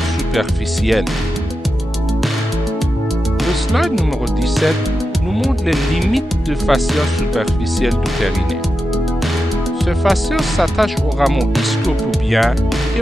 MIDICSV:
0, 0, Header, 1, 5, 480
1, 0, Start_track
1, 0, Key_signature, 4, "major"
1, 0, Tempo, 582524
1, 1361, Time_signature, 4, 2, 24, 8
1, 10713, End_track
2, 0, Start_track
2, 0, Title_t, "Analog synth pad"
2, 0, Program_c, 0, 89
2, 0, Note_on_c, 0, 59, 79
2, 0, Note_on_c, 0, 64, 72
2, 0, Note_on_c, 0, 68, 86
2, 1329, Note_off_c, 0, 68, 0
2, 1330, Note_off_c, 0, 59, 0
2, 1361, Note_on_c, 0, 69, 85
2, 1362, Note_on_c, 0, 61, 80
2, 3249, Note_off_c, 0, 64, 0
2, 3262, Note_off_c, 0, 69, 0
2, 3263, Note_off_c, 0, 61, 0
2, 3282, Note_on_c, 0, 59, 77
2, 3282, Note_on_c, 0, 63, 74
2, 3283, Note_on_c, 0, 68, 86
2, 5183, Note_off_c, 0, 59, 0
2, 5183, Note_off_c, 0, 63, 0
2, 5201, Note_on_c, 0, 64, 70
2, 5202, Note_on_c, 0, 59, 79
2, 9009, Note_off_c, 0, 59, 0
2, 9009, Note_off_c, 0, 68, 0
2, 9038, Note_on_c, 0, 61, 78
2, 9038, Note_on_c, 0, 69, 88
2, 10713, Note_off_c, 0, 61, 0
2, 10713, Note_off_c, 0, 64, 0
2, 10713, Note_off_c, 0, 69, 0
2, 10713, End_track
3, 0, Start_track
3, 0, Title_t, "Synth arpeggio sound"
3, 0, Program_c, 1, 84
3, 159, Note_on_c, 1, 56, 79
3, 219, Note_off_c, 1, 56, 0
3, 280, Note_on_c, 1, 59, 77
3, 379, Note_off_c, 1, 59, 0
3, 398, Note_on_c, 1, 52, 97
3, 498, Note_off_c, 1, 52, 0
3, 639, Note_on_c, 1, 56, 76
3, 699, Note_off_c, 1, 56, 0
3, 758, Note_on_c, 1, 59, 74
3, 858, Note_off_c, 1, 59, 0
3, 878, Note_on_c, 1, 52, 99
3, 978, Note_off_c, 1, 52, 0
3, 1119, Note_on_c, 1, 56, 75
3, 1179, Note_off_c, 1, 56, 0
3, 1240, Note_on_c, 1, 59, 79
3, 1339, Note_off_c, 1, 59, 0
3, 1360, Note_on_c, 1, 49, 102
3, 1459, Note_off_c, 1, 49, 0
3, 1601, Note_on_c, 1, 52, 78
3, 1660, Note_off_c, 1, 52, 0
3, 1720, Note_on_c, 1, 57, 76
3, 1819, Note_off_c, 1, 57, 0
3, 1838, Note_on_c, 1, 49, 99
3, 1938, Note_off_c, 1, 49, 0
3, 2079, Note_on_c, 1, 52, 78
3, 2139, Note_off_c, 1, 52, 0
3, 2199, Note_on_c, 1, 57, 76
3, 2299, Note_off_c, 1, 57, 0
3, 2318, Note_on_c, 1, 49, 99
3, 2418, Note_off_c, 1, 49, 0
3, 2560, Note_on_c, 1, 52, 78
3, 2620, Note_off_c, 1, 52, 0
3, 2680, Note_on_c, 1, 57, 75
3, 2779, Note_off_c, 1, 57, 0
3, 2799, Note_on_c, 1, 49, 98
3, 2899, Note_off_c, 1, 49, 0
3, 3041, Note_on_c, 1, 52, 75
3, 3100, Note_off_c, 1, 52, 0
3, 3160, Note_on_c, 1, 57, 77
3, 3259, Note_off_c, 1, 57, 0
3, 3280, Note_on_c, 1, 51, 98
3, 3379, Note_off_c, 1, 51, 0
3, 3521, Note_on_c, 1, 56, 80
3, 3580, Note_off_c, 1, 56, 0
3, 3641, Note_on_c, 1, 59, 77
3, 3739, Note_off_c, 1, 59, 0
3, 3760, Note_on_c, 1, 51, 102
3, 3859, Note_off_c, 1, 51, 0
3, 4002, Note_on_c, 1, 56, 75
3, 4061, Note_off_c, 1, 56, 0
3, 4123, Note_on_c, 1, 59, 78
3, 4221, Note_off_c, 1, 59, 0
3, 4241, Note_on_c, 1, 51, 100
3, 4340, Note_off_c, 1, 51, 0
3, 4480, Note_on_c, 1, 59, 77
3, 4540, Note_off_c, 1, 59, 0
3, 4600, Note_on_c, 1, 68, 76
3, 4699, Note_off_c, 1, 68, 0
3, 4721, Note_on_c, 1, 68, 80
3, 4780, Note_off_c, 1, 68, 0
3, 4960, Note_on_c, 1, 59, 75
3, 5059, Note_off_c, 1, 59, 0
3, 5080, Note_on_c, 1, 63, 101
3, 5179, Note_off_c, 1, 63, 0
3, 5200, Note_on_c, 1, 52, 102
3, 5299, Note_off_c, 1, 52, 0
3, 5440, Note_on_c, 1, 56, 78
3, 5500, Note_off_c, 1, 56, 0
3, 5560, Note_on_c, 1, 59, 77
3, 5659, Note_off_c, 1, 59, 0
3, 5679, Note_on_c, 1, 52, 102
3, 5778, Note_off_c, 1, 52, 0
3, 5919, Note_on_c, 1, 56, 78
3, 5979, Note_off_c, 1, 56, 0
3, 6039, Note_on_c, 1, 59, 79
3, 6138, Note_off_c, 1, 59, 0
3, 6158, Note_on_c, 1, 52, 100
3, 6258, Note_off_c, 1, 52, 0
3, 6399, Note_on_c, 1, 56, 79
3, 6459, Note_off_c, 1, 56, 0
3, 6519, Note_on_c, 1, 59, 78
3, 6619, Note_off_c, 1, 59, 0
3, 6640, Note_on_c, 1, 52, 99
3, 6739, Note_off_c, 1, 52, 0
3, 6880, Note_on_c, 1, 56, 76
3, 6940, Note_off_c, 1, 56, 0
3, 7000, Note_on_c, 1, 59, 76
3, 7099, Note_off_c, 1, 59, 0
3, 7120, Note_on_c, 1, 52, 102
3, 7219, Note_off_c, 1, 52, 0
3, 7361, Note_on_c, 1, 56, 79
3, 7420, Note_off_c, 1, 56, 0
3, 7481, Note_on_c, 1, 59, 75
3, 7580, Note_off_c, 1, 59, 0
3, 7602, Note_on_c, 1, 52, 100
3, 7700, Note_off_c, 1, 52, 0
3, 7841, Note_on_c, 1, 56, 75
3, 7900, Note_off_c, 1, 56, 0
3, 7961, Note_on_c, 1, 59, 75
3, 8060, Note_off_c, 1, 59, 0
3, 8081, Note_on_c, 1, 52, 101
3, 8179, Note_off_c, 1, 52, 0
3, 8320, Note_on_c, 1, 56, 77
3, 8380, Note_off_c, 1, 56, 0
3, 8440, Note_on_c, 1, 59, 74
3, 8539, Note_off_c, 1, 59, 0
3, 8561, Note_on_c, 1, 52, 97
3, 8659, Note_off_c, 1, 52, 0
3, 8800, Note_on_c, 1, 56, 78
3, 8860, Note_off_c, 1, 56, 0
3, 8920, Note_on_c, 1, 59, 75
3, 9019, Note_off_c, 1, 59, 0
3, 9038, Note_on_c, 1, 49, 103
3, 9138, Note_off_c, 1, 49, 0
3, 9279, Note_on_c, 1, 52, 81
3, 9339, Note_off_c, 1, 52, 0
3, 9398, Note_on_c, 1, 57, 76
3, 9498, Note_off_c, 1, 57, 0
3, 9518, Note_on_c, 1, 49, 100
3, 9618, Note_off_c, 1, 49, 0
3, 9760, Note_on_c, 1, 52, 77
3, 9820, Note_off_c, 1, 52, 0
3, 9879, Note_on_c, 1, 57, 77
3, 9979, Note_off_c, 1, 57, 0
3, 10000, Note_on_c, 1, 49, 102
3, 10099, Note_off_c, 1, 49, 0
3, 10241, Note_on_c, 1, 52, 77
3, 10300, Note_off_c, 1, 52, 0
3, 10361, Note_on_c, 1, 57, 75
3, 10459, Note_off_c, 1, 57, 0
3, 10482, Note_on_c, 1, 49, 101
3, 10580, Note_off_c, 1, 49, 0
3, 10713, End_track
4, 0, Start_track
4, 0, Title_t, "Analog synth bass"
4, 0, Program_c, 2, 38
4, 0, Note_on_c, 2, 40, 88
4, 141, Note_off_c, 2, 40, 0
4, 159, Note_on_c, 2, 28, 86
4, 270, Note_off_c, 2, 28, 0
4, 400, Note_on_c, 2, 28, 90
4, 511, Note_off_c, 2, 28, 0
4, 520, Note_on_c, 2, 40, 81
4, 631, Note_off_c, 2, 40, 0
4, 640, Note_on_c, 2, 28, 94
4, 861, Note_off_c, 2, 28, 0
4, 878, Note_on_c, 2, 28, 84
4, 1100, Note_off_c, 2, 28, 0
4, 1120, Note_on_c, 2, 35, 88
4, 1231, Note_off_c, 2, 35, 0
4, 1360, Note_on_c, 2, 33, 102
4, 1471, Note_off_c, 2, 33, 0
4, 1480, Note_on_c, 2, 33, 99
4, 1591, Note_off_c, 2, 33, 0
4, 1602, Note_on_c, 2, 33, 83
4, 1822, Note_off_c, 2, 33, 0
4, 1841, Note_on_c, 2, 45, 91
4, 2062, Note_off_c, 2, 45, 0
4, 2081, Note_on_c, 2, 33, 82
4, 2191, Note_off_c, 2, 33, 0
4, 2321, Note_on_c, 2, 33, 85
4, 2431, Note_off_c, 2, 33, 0
4, 2441, Note_on_c, 2, 45, 85
4, 2551, Note_off_c, 2, 45, 0
4, 2559, Note_on_c, 2, 33, 95
4, 2780, Note_off_c, 2, 33, 0
4, 2800, Note_on_c, 2, 33, 85
4, 3021, Note_off_c, 2, 33, 0
4, 3042, Note_on_c, 2, 40, 85
4, 3152, Note_off_c, 2, 40, 0
4, 3281, Note_on_c, 2, 32, 103
4, 3391, Note_off_c, 2, 32, 0
4, 3402, Note_on_c, 2, 32, 104
4, 3512, Note_off_c, 2, 32, 0
4, 3522, Note_on_c, 2, 32, 86
4, 3742, Note_off_c, 2, 32, 0
4, 3762, Note_on_c, 2, 44, 90
4, 3982, Note_off_c, 2, 44, 0
4, 4002, Note_on_c, 2, 32, 83
4, 4112, Note_off_c, 2, 32, 0
4, 4241, Note_on_c, 2, 32, 91
4, 4351, Note_off_c, 2, 32, 0
4, 4361, Note_on_c, 2, 44, 83
4, 4471, Note_off_c, 2, 44, 0
4, 4480, Note_on_c, 2, 39, 90
4, 4701, Note_off_c, 2, 39, 0
4, 4722, Note_on_c, 2, 32, 82
4, 4942, Note_off_c, 2, 32, 0
4, 4960, Note_on_c, 2, 32, 96
4, 5071, Note_off_c, 2, 32, 0
4, 5200, Note_on_c, 2, 28, 99
4, 5311, Note_off_c, 2, 28, 0
4, 5321, Note_on_c, 2, 28, 102
4, 5431, Note_off_c, 2, 28, 0
4, 5442, Note_on_c, 2, 28, 84
4, 5662, Note_off_c, 2, 28, 0
4, 5682, Note_on_c, 2, 40, 89
4, 5902, Note_off_c, 2, 40, 0
4, 5921, Note_on_c, 2, 28, 81
4, 6032, Note_off_c, 2, 28, 0
4, 6161, Note_on_c, 2, 28, 87
4, 6271, Note_off_c, 2, 28, 0
4, 6282, Note_on_c, 2, 40, 84
4, 6392, Note_off_c, 2, 40, 0
4, 6402, Note_on_c, 2, 28, 93
4, 6622, Note_off_c, 2, 28, 0
4, 6642, Note_on_c, 2, 28, 85
4, 6862, Note_off_c, 2, 28, 0
4, 6880, Note_on_c, 2, 35, 85
4, 6991, Note_off_c, 2, 35, 0
4, 7120, Note_on_c, 2, 28, 102
4, 7231, Note_off_c, 2, 28, 0
4, 7239, Note_on_c, 2, 28, 99
4, 7350, Note_off_c, 2, 28, 0
4, 7359, Note_on_c, 2, 28, 84
4, 7581, Note_off_c, 2, 28, 0
4, 7600, Note_on_c, 2, 40, 89
4, 7821, Note_off_c, 2, 40, 0
4, 7840, Note_on_c, 2, 28, 85
4, 7951, Note_off_c, 2, 28, 0
4, 8080, Note_on_c, 2, 28, 87
4, 8191, Note_off_c, 2, 28, 0
4, 8199, Note_on_c, 2, 40, 83
4, 8310, Note_off_c, 2, 40, 0
4, 8320, Note_on_c, 2, 28, 94
4, 8541, Note_off_c, 2, 28, 0
4, 8560, Note_on_c, 2, 28, 88
4, 8781, Note_off_c, 2, 28, 0
4, 8799, Note_on_c, 2, 35, 85
4, 8910, Note_off_c, 2, 35, 0
4, 9040, Note_on_c, 2, 33, 102
4, 9151, Note_off_c, 2, 33, 0
4, 9160, Note_on_c, 2, 33, 99
4, 9270, Note_off_c, 2, 33, 0
4, 9281, Note_on_c, 2, 33, 86
4, 9501, Note_off_c, 2, 33, 0
4, 9520, Note_on_c, 2, 45, 89
4, 9741, Note_off_c, 2, 45, 0
4, 9761, Note_on_c, 2, 33, 82
4, 9871, Note_off_c, 2, 33, 0
4, 9999, Note_on_c, 2, 33, 86
4, 10110, Note_off_c, 2, 33, 0
4, 10119, Note_on_c, 2, 45, 82
4, 10230, Note_off_c, 2, 45, 0
4, 10240, Note_on_c, 2, 33, 93
4, 10461, Note_off_c, 2, 33, 0
4, 10481, Note_on_c, 2, 33, 86
4, 10701, Note_off_c, 2, 33, 0
4, 10713, End_track
5, 0, Start_track
5, 0, Title_t, "Drums"
5, 40, Note_on_c, 9, 42, 39
5, 123, Note_off_c, 9, 42, 0
5, 160, Note_on_c, 9, 42, 81
5, 242, Note_off_c, 9, 42, 0
5, 280, Note_on_c, 9, 42, 54
5, 363, Note_off_c, 9, 42, 0
5, 400, Note_on_c, 9, 36, 124
5, 401, Note_on_c, 9, 42, 81
5, 401, Note_on_c, 9, 45, 84
5, 483, Note_off_c, 9, 36, 0
5, 483, Note_off_c, 9, 42, 0
5, 483, Note_off_c, 9, 45, 0
5, 639, Note_on_c, 9, 42, 84
5, 640, Note_on_c, 9, 36, 113
5, 722, Note_off_c, 9, 42, 0
5, 723, Note_off_c, 9, 36, 0
5, 761, Note_on_c, 9, 42, 55
5, 843, Note_off_c, 9, 42, 0
5, 881, Note_on_c, 9, 38, 121
5, 881, Note_on_c, 9, 42, 82
5, 964, Note_off_c, 9, 38, 0
5, 964, Note_off_c, 9, 42, 0
5, 1001, Note_on_c, 9, 45, 87
5, 1083, Note_off_c, 9, 45, 0
5, 1120, Note_on_c, 9, 36, 60
5, 1121, Note_on_c, 9, 42, 81
5, 1121, Note_on_c, 9, 45, 84
5, 1203, Note_off_c, 9, 36, 0
5, 1203, Note_off_c, 9, 42, 0
5, 1203, Note_off_c, 9, 45, 0
5, 1240, Note_on_c, 9, 42, 52
5, 1322, Note_off_c, 9, 42, 0
5, 1360, Note_on_c, 9, 36, 125
5, 1360, Note_on_c, 9, 42, 79
5, 1443, Note_off_c, 9, 36, 0
5, 1443, Note_off_c, 9, 42, 0
5, 1481, Note_on_c, 9, 42, 37
5, 1563, Note_off_c, 9, 42, 0
5, 1600, Note_on_c, 9, 42, 78
5, 1683, Note_off_c, 9, 42, 0
5, 1721, Note_on_c, 9, 42, 53
5, 1803, Note_off_c, 9, 42, 0
5, 1840, Note_on_c, 9, 38, 125
5, 1840, Note_on_c, 9, 42, 81
5, 1922, Note_off_c, 9, 38, 0
5, 1922, Note_off_c, 9, 42, 0
5, 1959, Note_on_c, 9, 42, 37
5, 2042, Note_off_c, 9, 42, 0
5, 2079, Note_on_c, 9, 42, 79
5, 2161, Note_off_c, 9, 42, 0
5, 2200, Note_on_c, 9, 42, 54
5, 2283, Note_off_c, 9, 42, 0
5, 2320, Note_on_c, 9, 42, 81
5, 2321, Note_on_c, 9, 36, 127
5, 2402, Note_off_c, 9, 42, 0
5, 2403, Note_off_c, 9, 36, 0
5, 2559, Note_on_c, 9, 42, 82
5, 2642, Note_off_c, 9, 42, 0
5, 2679, Note_on_c, 9, 42, 53
5, 2679, Note_on_c, 9, 45, 85
5, 2762, Note_off_c, 9, 42, 0
5, 2762, Note_off_c, 9, 45, 0
5, 2800, Note_on_c, 9, 38, 122
5, 2800, Note_on_c, 9, 42, 81
5, 2882, Note_off_c, 9, 38, 0
5, 2882, Note_off_c, 9, 42, 0
5, 3040, Note_on_c, 9, 42, 78
5, 3040, Note_on_c, 9, 45, 85
5, 3122, Note_off_c, 9, 42, 0
5, 3122, Note_off_c, 9, 45, 0
5, 3160, Note_on_c, 9, 42, 54
5, 3242, Note_off_c, 9, 42, 0
5, 3280, Note_on_c, 9, 42, 78
5, 3281, Note_on_c, 9, 36, 121
5, 3362, Note_off_c, 9, 42, 0
5, 3363, Note_off_c, 9, 36, 0
5, 3401, Note_on_c, 9, 42, 37
5, 3483, Note_off_c, 9, 42, 0
5, 3521, Note_on_c, 9, 42, 80
5, 3603, Note_off_c, 9, 42, 0
5, 3641, Note_on_c, 9, 42, 50
5, 3723, Note_off_c, 9, 42, 0
5, 3761, Note_on_c, 9, 38, 123
5, 3761, Note_on_c, 9, 42, 78
5, 3844, Note_off_c, 9, 38, 0
5, 3844, Note_off_c, 9, 42, 0
5, 3882, Note_on_c, 9, 42, 36
5, 3964, Note_off_c, 9, 42, 0
5, 4002, Note_on_c, 9, 42, 80
5, 4084, Note_off_c, 9, 42, 0
5, 4123, Note_on_c, 9, 42, 51
5, 4205, Note_off_c, 9, 42, 0
5, 4241, Note_on_c, 9, 36, 125
5, 4242, Note_on_c, 9, 42, 77
5, 4242, Note_on_c, 9, 45, 87
5, 4323, Note_off_c, 9, 36, 0
5, 4324, Note_off_c, 9, 42, 0
5, 4324, Note_off_c, 9, 45, 0
5, 4481, Note_on_c, 9, 36, 107
5, 4481, Note_on_c, 9, 42, 78
5, 4563, Note_off_c, 9, 36, 0
5, 4563, Note_off_c, 9, 42, 0
5, 4601, Note_on_c, 9, 42, 50
5, 4684, Note_off_c, 9, 42, 0
5, 4720, Note_on_c, 9, 38, 120
5, 4720, Note_on_c, 9, 42, 76
5, 4802, Note_off_c, 9, 38, 0
5, 4802, Note_off_c, 9, 42, 0
5, 4840, Note_on_c, 9, 45, 85
5, 4922, Note_off_c, 9, 45, 0
5, 4960, Note_on_c, 9, 42, 75
5, 4960, Note_on_c, 9, 45, 87
5, 4961, Note_on_c, 9, 36, 61
5, 5042, Note_off_c, 9, 42, 0
5, 5042, Note_off_c, 9, 45, 0
5, 5044, Note_off_c, 9, 36, 0
5, 5080, Note_on_c, 9, 42, 50
5, 5162, Note_off_c, 9, 42, 0
5, 5200, Note_on_c, 9, 42, 73
5, 5201, Note_on_c, 9, 36, 117
5, 5283, Note_off_c, 9, 42, 0
5, 5284, Note_off_c, 9, 36, 0
5, 5319, Note_on_c, 9, 42, 35
5, 5402, Note_off_c, 9, 42, 0
5, 5440, Note_on_c, 9, 42, 75
5, 5522, Note_off_c, 9, 42, 0
5, 5560, Note_on_c, 9, 42, 48
5, 5642, Note_off_c, 9, 42, 0
5, 5680, Note_on_c, 9, 38, 117
5, 5680, Note_on_c, 9, 42, 75
5, 5762, Note_off_c, 9, 38, 0
5, 5762, Note_off_c, 9, 42, 0
5, 5801, Note_on_c, 9, 42, 34
5, 5883, Note_off_c, 9, 42, 0
5, 5921, Note_on_c, 9, 42, 75
5, 6003, Note_off_c, 9, 42, 0
5, 6042, Note_on_c, 9, 42, 50
5, 6125, Note_off_c, 9, 42, 0
5, 6161, Note_on_c, 9, 36, 120
5, 6161, Note_on_c, 9, 42, 73
5, 6244, Note_off_c, 9, 36, 0
5, 6244, Note_off_c, 9, 42, 0
5, 6401, Note_on_c, 9, 42, 75
5, 6484, Note_off_c, 9, 42, 0
5, 6521, Note_on_c, 9, 42, 51
5, 6521, Note_on_c, 9, 45, 89
5, 6603, Note_off_c, 9, 42, 0
5, 6603, Note_off_c, 9, 45, 0
5, 6641, Note_on_c, 9, 38, 116
5, 6641, Note_on_c, 9, 42, 73
5, 6723, Note_off_c, 9, 38, 0
5, 6723, Note_off_c, 9, 42, 0
5, 6881, Note_on_c, 9, 42, 74
5, 6881, Note_on_c, 9, 45, 91
5, 6963, Note_off_c, 9, 42, 0
5, 6963, Note_off_c, 9, 45, 0
5, 7000, Note_on_c, 9, 42, 48
5, 7082, Note_off_c, 9, 42, 0
5, 7120, Note_on_c, 9, 36, 115
5, 7120, Note_on_c, 9, 42, 73
5, 7202, Note_off_c, 9, 42, 0
5, 7203, Note_off_c, 9, 36, 0
5, 7241, Note_on_c, 9, 42, 34
5, 7323, Note_off_c, 9, 42, 0
5, 7360, Note_on_c, 9, 42, 76
5, 7443, Note_off_c, 9, 42, 0
5, 7480, Note_on_c, 9, 42, 49
5, 7563, Note_off_c, 9, 42, 0
5, 7600, Note_on_c, 9, 38, 117
5, 7600, Note_on_c, 9, 42, 77
5, 7683, Note_off_c, 9, 38, 0
5, 7683, Note_off_c, 9, 42, 0
5, 7720, Note_on_c, 9, 42, 35
5, 7803, Note_off_c, 9, 42, 0
5, 7841, Note_on_c, 9, 42, 75
5, 7923, Note_off_c, 9, 42, 0
5, 7961, Note_on_c, 9, 42, 50
5, 8043, Note_off_c, 9, 42, 0
5, 8080, Note_on_c, 9, 36, 120
5, 8080, Note_on_c, 9, 42, 73
5, 8080, Note_on_c, 9, 45, 91
5, 8163, Note_off_c, 9, 36, 0
5, 8163, Note_off_c, 9, 42, 0
5, 8163, Note_off_c, 9, 45, 0
5, 8320, Note_on_c, 9, 36, 107
5, 8321, Note_on_c, 9, 42, 77
5, 8402, Note_off_c, 9, 36, 0
5, 8404, Note_off_c, 9, 42, 0
5, 8441, Note_on_c, 9, 42, 49
5, 8524, Note_off_c, 9, 42, 0
5, 8561, Note_on_c, 9, 38, 114
5, 8561, Note_on_c, 9, 42, 72
5, 8643, Note_off_c, 9, 38, 0
5, 8643, Note_off_c, 9, 42, 0
5, 8680, Note_on_c, 9, 45, 91
5, 8763, Note_off_c, 9, 45, 0
5, 8800, Note_on_c, 9, 36, 59
5, 8800, Note_on_c, 9, 42, 72
5, 8800, Note_on_c, 9, 45, 94
5, 8882, Note_off_c, 9, 36, 0
5, 8883, Note_off_c, 9, 42, 0
5, 8883, Note_off_c, 9, 45, 0
5, 8921, Note_on_c, 9, 42, 48
5, 9003, Note_off_c, 9, 42, 0
5, 9040, Note_on_c, 9, 36, 115
5, 9040, Note_on_c, 9, 42, 78
5, 9123, Note_off_c, 9, 36, 0
5, 9123, Note_off_c, 9, 42, 0
5, 9161, Note_on_c, 9, 42, 36
5, 9243, Note_off_c, 9, 42, 0
5, 9280, Note_on_c, 9, 42, 79
5, 9363, Note_off_c, 9, 42, 0
5, 9400, Note_on_c, 9, 42, 50
5, 9483, Note_off_c, 9, 42, 0
5, 9520, Note_on_c, 9, 38, 110
5, 9520, Note_on_c, 9, 42, 79
5, 9603, Note_off_c, 9, 38, 0
5, 9603, Note_off_c, 9, 42, 0
5, 9641, Note_on_c, 9, 42, 36
5, 9723, Note_off_c, 9, 42, 0
5, 9761, Note_on_c, 9, 42, 75
5, 9843, Note_off_c, 9, 42, 0
5, 9880, Note_on_c, 9, 42, 51
5, 9962, Note_off_c, 9, 42, 0
5, 10000, Note_on_c, 9, 36, 117
5, 10001, Note_on_c, 9, 42, 75
5, 10082, Note_off_c, 9, 36, 0
5, 10083, Note_off_c, 9, 42, 0
5, 10240, Note_on_c, 9, 42, 80
5, 10323, Note_off_c, 9, 42, 0
5, 10361, Note_on_c, 9, 42, 52
5, 10361, Note_on_c, 9, 45, 94
5, 10443, Note_off_c, 9, 42, 0
5, 10443, Note_off_c, 9, 45, 0
5, 10481, Note_on_c, 9, 38, 112
5, 10481, Note_on_c, 9, 42, 76
5, 10563, Note_off_c, 9, 38, 0
5, 10563, Note_off_c, 9, 42, 0
5, 10713, End_track
0, 0, End_of_file